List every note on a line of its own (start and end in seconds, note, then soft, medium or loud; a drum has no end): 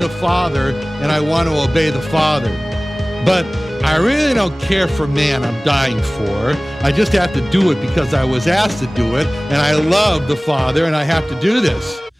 0.00 0.23 G#1 medium
0.00 1.63 G#2 medium
0.00 0.28 G#2 medium
0.00 0.28 D#3 medium
0.00 0.55 G#3 medium
0.00 0.28 G#3 medium
0.00 1.08 B3 medium
0.00 0.28 B3 medium
0.00 0.28 D#4 medium
0.00 8.12 G#4 medium
0.00 0.26 G#4 medium
0.00 0.25 B4 loud
0.00 0.81 B4 medium
0.00 3.78 D#5 medium
0.00 3.78 G#5 medium
0.00 3.78 D#6 medium
0.00 snare loud
0.00 ride medium
0.28 0.51 G#1 medium
0.28 0.54 G#3 soft
0.28 0.55 B3 soft
0.28 0.56 D#4 soft
0.28 0.55 G#4 soft
0.28 0.56 A#4 medium
0.28 kick loud
0.28 ride medium
0.55 0.78 G#1 loud
0.55 0.82 G#3 medium
0.55 0.83 B3 medium
0.55 0.82 D#4 medium
0.55 0.81 G#4 medium
0.55 0.82 B4 loud
0.55 kick loud
0.55 ride medium
0.82 1.05 G#1 loud
0.82 1.10 G#3 medium
0.82 1.10 B3 medium
0.82 1.10 D#4 medium
0.82 1.10 G#4 medium
0.82 1.36 B4 medium
0.82 1.10 B4 medium
0.82 ride medium
1.09 1.32 G#1 medium
1.09 1.37 G#2 medium
1.09 1.37 D#3 medium
1.09 1.37 G#3 medium
1.09 1.37 B3 medium
1.09 1.37 D#4 medium
1.09 1.36 G#4 loud
1.09 1.48 A#4 medium
1.09 snare loud
1.09 ride medium
1.37 1.59 F#1 loud
1.37 1.64 G#3 soft
1.37 1.64 B3 medium
1.37 1.64 D#4 soft
1.37 1.64 G#4 medium
1.37 2.17 B4 medium
1.37 kick loud
1.37 ride medium
1.52 2.06 B4 medium
1.64 1.86 G#1 loud
1.64 1.91 G#2 medium
1.64 1.91 D#3 medium
1.64 1.92 G#3 medium
1.64 1.91 B3 medium
1.64 1.90 D#4 medium
1.64 1.89 G#4 medium
1.64 kick loud
1.64 ride medium
1.90 2.14 G#1 loud
1.90 2.17 G#3 medium
1.90 2.17 B3 medium
1.90 2.17 D#4 medium
1.90 2.17 G#4 medium
1.90 snare soft
1.90 ride medium
2.06 2.48 C#5 loud
2.17 2.40 G#1 loud
2.17 2.45 G#2 medium
2.17 2.45 D#3 medium
2.17 2.45 G#3 medium
2.17 2.45 B3 medium
2.17 2.44 D#4 medium
2.17 2.43 G#4 medium
2.17 2.98 B4 medium
2.17 snare loud
2.17 ride medium
2.44 2.68 A#1 loud
2.44 2.70 G#3 soft
2.44 2.71 B3 medium
2.44 2.72 D#4 soft
2.44 2.72 G#4 medium
2.44 2.71 D#5 loud
2.44 kick medium
2.44 ride medium
2.72 2.95 G#1 loud
2.72 2.99 G#3 medium
2.72 2.99 B3 medium
2.72 2.99 D#4 medium
2.72 2.98 G#4 medium
2.72 3.29 D#5 loud
2.72 kick medium
2.72 ride medium
2.99 3.22 G#1 loud
2.99 3.26 G#3 soft
2.99 3.27 B3 soft
2.99 3.27 D#4 soft
2.99 3.27 G#4 medium
2.99 3.52 B4 medium
2.99 kick medium
2.99 ride medium
3.26 3.49 D#2 medium
3.26 3.54 G#2 medium
3.26 3.54 D#3 medium
3.26 3.54 G#3 medium
3.26 3.55 B3 medium
3.26 3.54 D#4 medium
3.26 3.53 G#4 medium
3.26 3.69 A#4 medium
3.26 snare loud
3.26 ride medium
3.53 3.76 B1 loud
3.53 3.81 G#3 soft
3.53 3.82 B3 soft
3.53 3.82 D#4 medium
3.53 3.81 G#4 medium
3.53 3.86 B4 medium
3.53 kick medium
3.53 open hi-hat medium
3.53 ride medium
3.69 3.81 B4 medium
3.80 4.03 C#2 loud
3.80 4.08 C#3 medium
3.80 4.09 G#3 medium
3.80 4.09 C#4 medium
3.80 4.08 F4 medium
3.80 4.07 G#4 medium
3.80 8.11 C#5 medium
3.80 4.36 C#5 medium
3.80 8.11 F5 medium
3.80 8.11 C#6 medium
3.80 kick loud
3.80 ride medium
4.08 4.30 C#2 loud
4.08 4.35 C#4 medium
4.08 4.36 F4 medium
4.08 4.35 G#4 medium
4.08 snare soft
4.08 ride medium
4.35 4.58 C#2 loud
4.35 4.62 C#3 medium
4.35 4.63 G#3 medium
4.35 4.63 C#4 medium
4.35 4.63 F4 medium
4.35 4.62 G#4 medium
4.35 snare loud
4.35 ride medium
4.62 4.85 D#2 loud
4.62 4.89 C#4 soft
4.62 4.90 F4 soft
4.62 4.90 G#4 soft
4.62 4.89 C#5 medium
4.62 kick loud
4.62 ride medium
4.89 5.12 C#2 loud
4.89 5.16 G#3 medium
4.89 5.17 C#4 medium
4.89 5.17 F4 medium
4.89 5.15 G#4 medium
4.89 4.97 A#4 loud
4.89 kick loud
4.89 ride medium
5.15 5.39 C#2 loud
5.15 5.44 C#4 soft
5.15 5.44 F4 medium
5.15 5.42 G#4 medium
5.15 5.44 G#4 medium
5.15 ride medium
5.43 5.66 G#2 medium
5.43 5.71 C#3 medium
5.43 5.71 G#3 medium
5.43 5.72 C#4 medium
5.43 5.71 F4 medium
5.43 5.70 G#4 medium
5.43 5.82 C#5 loud
5.43 snare loud
5.43 ride medium
5.71 5.94 B1 medium
5.71 5.99 C#4 soft
5.71 5.99 F4 medium
5.71 5.98 G#4 medium
5.71 kick medium
5.71 ride medium
5.84 5.99 B4 medium
5.98 6.21 C#2 loud
5.98 6.26 C#3 medium
5.98 6.26 G#3 medium
5.98 6.26 C#4 medium
5.98 6.26 F4 medium
5.98 6.25 G#4 medium
5.98 6.53 A#4 medium
5.98 kick loud
5.98 ride medium
6.25 6.48 C#2 loud
6.25 6.52 C#4 medium
6.25 6.53 F4 medium
6.25 6.53 G#4 medium
6.25 snare soft
6.25 ride medium
6.53 6.75 C#2 loud
6.53 6.80 C#3 medium
6.53 6.80 G#3 medium
6.53 6.80 C#4 medium
6.53 6.80 F4 medium
6.53 6.79 G#4 medium
6.53 7.06 C#5 loud
6.53 snare loud
6.53 ride medium
6.80 7.02 D#2 medium
6.80 7.07 C#4 soft
6.80 7.08 F4 soft
6.80 7.07 G#4 medium
6.80 kick loud
6.80 ride medium
7.07 7.29 C#2 loud
7.07 7.34 G#3 medium
7.07 7.35 C#4 medium
7.07 7.35 F4 medium
7.07 7.34 G#4 medium
7.07 7.35 C#5 loud
7.07 kick loud
7.07 ride medium
7.34 7.56 C#2 loud
7.34 7.63 C#4 medium
7.34 7.62 F4 soft
7.34 7.62 G#4 medium
7.34 7.61 A#4 loud
7.34 kick medium
7.34 ride medium
7.61 7.84 G#2 medium
7.61 7.89 C#3 medium
7.61 7.89 G#3 medium
7.61 7.90 C#4 medium
7.61 7.90 F4 medium
7.61 7.89 G#4 loud
7.61 8.02 B4 medium
7.61 snare loud
7.61 ride medium
7.88 8.11 F#1 loud
7.88 8.17 C#4 soft
7.88 8.17 F4 soft
7.88 8.16 G#4 medium
7.88 kick loud
7.88 ride medium
8.03 8.16 C#5 loud
8.14 8.38 G#1 loud
8.14 8.43 G#2 medium
8.14 8.43 D#3 medium
8.14 8.43 G#3 medium
8.14 10.30 B3 medium
8.14 8.43 B3 medium
8.14 8.43 D#4 medium
8.14 8.42 B4 medium
8.14 10.30 D#5 medium
8.14 8.66 D#5 medium
8.14 10.29 G#5 medium
8.14 10.30 D#6 loud
8.14 kick loud
8.14 ride medium
8.43 8.65 G#1 loud
8.43 8.70 G#3 medium
8.43 8.71 B3 medium
8.43 8.71 D#4 medium
8.43 8.70 B4 medium
8.43 snare soft
8.43 ride medium
8.70 8.92 G#1 loud
8.70 8.97 G#2 medium
8.70 8.98 D#3 medium
8.70 8.98 G#3 medium
8.70 8.98 B3 medium
8.70 8.97 D#4 medium
8.70 8.96 B4 medium
8.70 snare loud
8.70 ride medium
8.96 9.19 A#1 loud
8.96 9.23 G#3 soft
8.96 9.24 B3 soft
8.96 9.25 D#4 medium
8.96 9.24 B4 medium
8.96 9.25 D#5 loud
8.96 kick loud
8.96 ride medium
9.23 9.46 G#1 loud
9.23 9.51 G#3 medium
9.23 9.52 B3 medium
9.23 9.51 D#4 medium
9.23 9.50 B4 loud
9.23 9.50 B4 medium
9.23 kick loud
9.23 ride medium
9.50 9.73 G#1 loud
9.50 9.78 G#3 soft
9.50 9.78 B3 soft
9.50 9.79 D#4 medium
9.50 9.78 B4 medium
9.50 ride medium
9.78 10.00 D#2 medium
9.78 10.05 G#2 medium
9.78 10.06 D#3 medium
9.78 10.06 G#3 medium
9.78 10.06 B3 medium
9.78 10.06 D#4 medium
9.78 10.18 A#4 medium
9.78 10.05 B4 medium
9.78 snare loud
9.78 ride medium
10.05 10.27 F1 medium
10.05 10.34 G#3 soft
10.05 10.34 B3 soft
10.05 10.33 D#4 soft
10.05 10.33 B4 medium
10.05 kick loud
10.05 ride medium
10.18 10.32 B4 medium
10.31 12.10 A#4 medium
10.31 10.83 A#4 medium
10.31 12.10 D#5 medium
10.31 12.10 F#5 medium
10.31 12.10 C#6 loud
10.59 10.78 F#1 loud
10.59 10.79 C#4 loud
10.59 10.79 D#4 loud
10.59 10.78 A#4 loud
10.59 kick loud
10.59 snare loud
10.59 crash medium
11.13 11.32 F#1 loud
11.13 11.33 C#4 medium
11.13 11.32 D#4 medium
11.13 12.10 A#4 loud
11.13 11.32 A#4 medium
11.13 kick loud
11.13 snare loud
11.67 11.86 F#1 loud
11.67 11.87 C#4 loud
11.67 11.87 D#4 loud
11.67 11.86 A#4 loud
11.67 kick loud
11.67 snare loud
11.67 crash loud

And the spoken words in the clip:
the Father and I want to obey the Father. But I really don't care for man I'm dying for. I just have to do it because I was asked to do it and I love the Father and I have to do this.